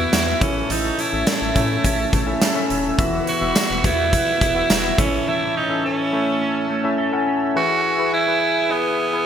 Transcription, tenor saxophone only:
Already playing: E4
0.42 C#4
0.71 D#4
1.00 E4
1.28 E4
3.29 F#4
3.85 E4
4.99 C#4
5.28 E4
5.57 D#4
5.86 C#4
7.57 F#4
8.14 E4
8.71 B3

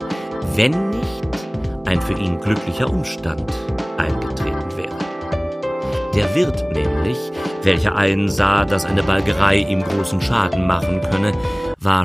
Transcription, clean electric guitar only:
5.33 D5
5.63 C5
5.94 C5
6.25 D5
6.76 A4
9.30 D5
9.92 C5
10.53 E5
10.83 D5
11.13 B4
11.45 B4

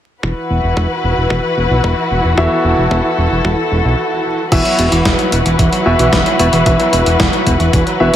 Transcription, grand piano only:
2.38 E3 B3 E4 F#4 E5
4.52 E3 B3 E4 F#4 E5
5.86 E3 B3 E4 F#4 E5
6.39 E3 B3 E4 F#4 E5
6.66 E3 B3 E4 F#4 E5
8.00 E3 B3 E4 F#4 E5

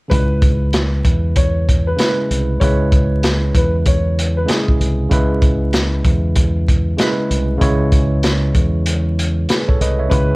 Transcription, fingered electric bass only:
0.12 C#2
1.05 E2
2.30 C2
2.62 C#2
3.55 E2
4.80 C2
5.11 C#2
6.05 E2
7.30 C2
7.62 C#2
8.55 E2
9.81 C2
10.12 C#2

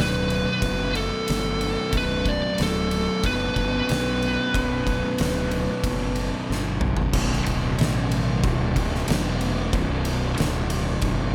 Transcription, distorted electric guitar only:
Already playing: B1 F#2 B2
0.61 B1 F#2 B2
1.92 B1 F#2 B2
3.24 B1 F#2 B2
4.54 B1 F#2 B2
5.84 B1 F#2 B2
7.13 B1 F#2 B2
8.76 B1 F#2 B2
9.08 B1 F#2 B2
9.73 B1 F#2 B2

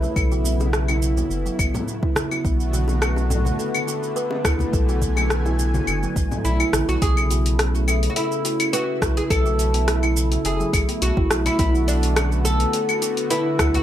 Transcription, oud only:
6.45 E4
6.89 F#4
7.02 G#4
8.10 F#4
8.16 E4
8.73 F#4
9.17 G#4
9.30 A4
10.46 G#4
11.02 F#4
11.46 E4
11.59 E4
11.88 D4
12.45 A4
13.30 E4
13.75 F#4

